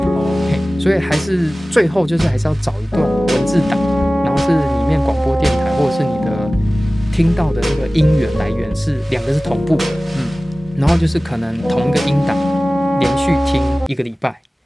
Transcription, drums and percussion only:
0.04 brush sweep soft
1.12 brush sweep soft
1.12 snare soft
1.12 hi-hat pedal medium
2.19 brush sweep soft
2.19 snare soft
3.28 brush sweep soft
3.28 snare soft
3.28 hi-hat pedal soft
4.37 brush sweep soft
4.37 snare soft
5.44 brush sweep soft
5.44 snare soft
5.44 hi-hat pedal medium
6.53 brush sweep soft
7.62 brush sweep soft
7.62 snare soft
7.62 hi-hat pedal soft
8.70 brush sweep soft
9.79 brush sweep soft
9.79 snare soft
9.79 hi-hat pedal soft
10.87 brush sweep soft
10.87 snare soft
11.96 brush sweep soft
11.96 snare soft
11.96 hi-hat pedal medium
13.03 brush sweep soft
13.03 snare soft

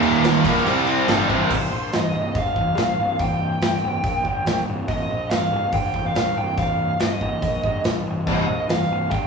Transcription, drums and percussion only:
0.03 crash medium
0.14 snare soft
0.24 snare loud
0.24 crash medium
0.45 kick loud
0.45 crash loud
0.66 crash medium
0.87 crash medium
1.08 snare loud
1.08 crash medium
1.29 kick medium
1.29 crash medium
1.51 kick loud
1.51 crash loud
1.93 snare loud
1.93 open hi-hat medium
2.35 kick loud
2.35 open hi-hat medium
2.56 kick medium
2.77 snare loud
2.77 open hi-hat soft
3.19 kick loud
3.19 open hi-hat medium
3.62 snare loud
3.62 open hi-hat medium
4.04 kick loud
4.04 open hi-hat medium
4.25 kick medium
4.46 snare loud
4.46 open hi-hat medium
4.57 snare soft
4.88 kick loud
4.88 open hi-hat medium
5.30 snare loud
5.30 open hi-hat medium
5.72 kick loud
5.72 open hi-hat medium
5.94 kick medium
6.15 snare loud
6.15 open hi-hat soft
6.58 kick loud
6.58 open hi-hat soft
7.00 snare loud
7.00 open hi-hat medium
7.21 kick medium
7.42 kick loud
7.42 open hi-hat medium
7.64 kick medium
7.84 snare loud
7.84 open hi-hat medium
8.27 kick loud
8.27 open hi-hat medium
8.69 snare loud
8.69 open hi-hat medium
9.11 kick loud
9.11 open hi-hat soft

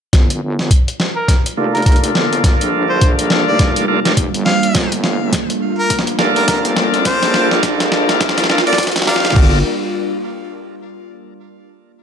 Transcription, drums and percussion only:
0.13 kick loud
0.13 snare soft
0.13 closed hi-hat medium
0.30 closed hi-hat medium
0.59 snare soft
0.71 kick medium
0.71 closed hi-hat medium
0.88 closed hi-hat medium
1.00 snare medium
1.28 kick loud
1.28 snare soft
1.28 closed hi-hat medium
1.46 closed hi-hat medium
1.75 closed hi-hat soft
1.77 closed hi-hat soft
1.82 kick medium
1.82 closed hi-hat soft
1.86 closed hi-hat medium
1.92 closed hi-hat soft
1.96 closed hi-hat soft
2.04 closed hi-hat medium
2.15 snare medium
2.33 closed hi-hat soft
2.44 kick loud
2.44 snare medium
2.44 closed hi-hat medium
2.61 closed hi-hat medium
3.01 kick loud
3.01 closed hi-hat medium
3.19 closed hi-hat medium
3.30 snare medium
3.59 kick loud
3.59 snare medium
3.59 closed hi-hat medium
3.76 closed hi-hat medium
4.05 snare medium
4.05 closed hi-hat soft
4.17 kick medium
4.17 closed hi-hat medium
4.34 closed hi-hat medium
4.46 snare medium
4.63 closed hi-hat soft
4.75 kick loud
4.75 snare medium
4.75 closed hi-hat medium
4.92 closed hi-hat medium
5.04 snare medium
5.33 kick loud
5.33 snare medium
5.33 closed hi-hat medium
5.50 closed hi-hat medium
5.90 kick loud
5.90 closed hi-hat medium
5.99 snare medium
6.07 closed hi-hat medium
6.19 snare medium
6.36 closed hi-hat soft
6.48 kick loud
6.48 snare medium
6.48 closed hi-hat medium
6.65 closed hi-hat medium
6.77 snare medium
6.94 closed hi-hat soft
7.05 kick loud
7.05 snare medium
7.05 closed hi-hat medium
7.23 snare medium
7.23 closed hi-hat medium
7.34 snare medium
7.51 snare medium
7.63 kick loud
7.63 snare loud
7.63 closed hi-hat medium
7.80 snare medium
7.80 closed hi-hat medium
7.92 snare loud
8.09 snare medium
8.09 closed hi-hat soft
8.21 kick loud
8.21 snare loud
8.21 closed hi-hat medium
8.29 snare medium
8.38 snare medium
8.38 closed hi-hat medium
8.44 snare medium
8.50 snare loud
8.58 snare medium
8.67 closed hi-hat soft
8.73 snare medium
8.78 kick loud
8.78 snare loud
8.78 closed hi-hat medium
8.83 closed hi-hat medium
8.87 snare medium
8.87 closed hi-hat soft
8.92 closed hi-hat soft
8.96 snare medium
8.96 closed hi-hat medium
8.98 snare medium
8.98 closed hi-hat soft
9.02 snare loud
9.02 closed hi-hat soft
9.05 snare medium
9.05 closed hi-hat soft
9.07 snare loud
9.16 snare medium
9.20 snare medium
9.25 snare loud
9.25 closed hi-hat soft
9.28 snare medium
9.30 snare loud
9.33 snare soft
9.36 kick loud
9.36 snare soft
9.36 crash medium
9.41 snare soft

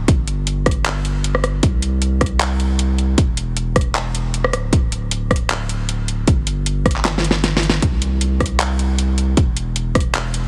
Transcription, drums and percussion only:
0.08 kick loud
0.08 closed hi-hat medium
0.28 closed hi-hat medium
0.47 closed hi-hat medium
0.66 kick medium
0.66 cross-stick medium
0.66 closed hi-hat soft
0.71 closed hi-hat medium
0.85 clap loud
0.85 closed hi-hat medium
1.05 closed hi-hat medium
1.24 closed hi-hat medium
1.35 cross-stick medium
1.44 cross-stick medium
1.44 closed hi-hat medium
1.63 kick loud
1.63 closed hi-hat medium
1.82 closed hi-hat medium
2.02 closed hi-hat medium
2.21 kick medium
2.21 cross-stick medium
2.21 closed hi-hat soft
2.26 closed hi-hat medium
2.40 clap loud
2.40 closed hi-hat medium
2.60 closed hi-hat medium
2.79 closed hi-hat medium
2.98 closed hi-hat medium
3.18 kick loud
3.18 closed hi-hat medium
3.37 closed hi-hat medium
3.57 closed hi-hat medium
3.76 kick medium
3.76 cross-stick medium
3.76 closed hi-hat soft
3.81 closed hi-hat medium
3.95 clap loud
3.95 closed hi-hat medium
4.15 closed hi-hat medium
4.34 closed hi-hat medium
4.44 cross-stick medium
4.53 cross-stick medium
4.53 closed hi-hat medium
4.73 kick loud
4.73 closed hi-hat medium
4.92 closed hi-hat medium
5.11 closed hi-hat medium
5.31 kick medium
5.31 cross-stick medium
5.31 closed hi-hat soft
5.36 closed hi-hat medium
5.50 clap loud
5.50 closed hi-hat medium
5.69 closed hi-hat medium
5.89 closed hi-hat medium
6.08 closed hi-hat medium
6.27 kick loud
6.27 closed hi-hat medium
6.47 closed hi-hat medium
6.66 closed hi-hat medium
6.86 kick medium
6.86 cross-stick medium
6.86 closed hi-hat soft
6.91 closed hi-hat medium
6.96 clap soft
7.05 snare medium
7.05 clap loud
7.05 closed hi-hat medium
7.18 snare medium
7.24 closed hi-hat medium
7.31 snare medium
7.44 snare medium
7.44 closed hi-hat medium
7.57 snare loud
7.63 closed hi-hat medium
7.70 snare loud
7.82 kick loud
7.82 closed hi-hat medium
8.02 closed hi-hat medium
8.21 closed hi-hat medium
8.40 kick medium
8.40 cross-stick medium
8.40 closed hi-hat soft
8.46 closed hi-hat medium
8.60 clap loud
8.60 closed hi-hat medium
8.79 closed hi-hat medium
8.99 closed hi-hat medium
9.18 closed hi-hat medium
9.37 kick loud
9.37 closed hi-hat medium
9.57 closed hi-hat medium
9.76 closed hi-hat medium
9.95 kick medium
9.95 cross-stick medium
9.95 closed hi-hat soft
10.00 closed hi-hat medium
10.15 clap loud
10.15 closed hi-hat medium
10.34 closed hi-hat medium

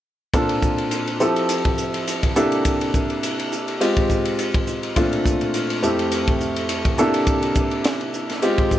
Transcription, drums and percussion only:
0.34 kick medium
0.34 hi-hat pedal medium
0.34 ride medium
0.49 ride medium
0.62 kick medium
0.62 hi-hat pedal medium
0.78 ride soft
0.91 hi-hat pedal medium
0.91 ride medium
1.07 ride soft
1.20 hi-hat pedal medium
1.36 ride soft
1.49 hi-hat pedal medium
1.49 ride medium
1.65 kick medium
1.65 ride soft
1.78 hi-hat pedal medium
1.94 ride medium
2.08 hi-hat pedal medium
2.08 ride medium
2.23 kick medium
2.23 ride medium
2.36 hi-hat pedal medium
2.52 ride soft
2.65 kick medium
2.65 hi-hat pedal medium
2.65 ride medium
2.81 ride soft
2.94 kick medium
2.94 hi-hat pedal medium
3.10 ride soft
3.23 hi-hat pedal medium
3.23 ride medium
3.39 ride soft
3.52 hi-hat pedal medium
3.68 ride soft
3.81 hi-hat pedal medium
3.81 ride medium
3.97 kick medium
3.97 ride soft
4.09 kick soft
4.09 hi-hat pedal medium
4.25 ride medium
4.39 hi-hat pedal medium
4.39 ride medium
4.54 kick medium
4.54 ride soft
4.67 hi-hat pedal medium
4.83 ride soft
4.96 kick medium
4.96 hi-hat pedal medium
4.96 ride medium
5.13 ride soft
5.26 kick medium
5.26 hi-hat pedal medium
5.41 ride soft
5.54 hi-hat pedal medium
5.54 ride medium
5.70 ride medium
5.83 hi-hat pedal medium
5.99 ride soft
6.12 hi-hat pedal medium
6.12 ride medium
6.28 kick medium
6.28 ride soft
6.41 hi-hat pedal medium
6.56 ride medium
6.69 hi-hat pedal medium
6.69 ride medium
6.85 kick medium
6.85 ride soft
6.98 hi-hat pedal medium
7.14 ride medium
7.27 kick medium
7.27 hi-hat pedal medium
7.27 ride medium
7.43 ride medium
7.55 kick medium
7.55 hi-hat pedal medium
7.71 ride soft
7.84 snare medium
7.84 hi-hat pedal medium
7.84 ride medium
8.01 ride soft
8.13 hi-hat pedal medium
8.30 snare soft
8.30 ride soft
8.42 hi-hat pedal medium
8.42 ride medium
8.58 kick medium
8.58 ride soft
8.71 kick soft
8.71 hi-hat pedal medium

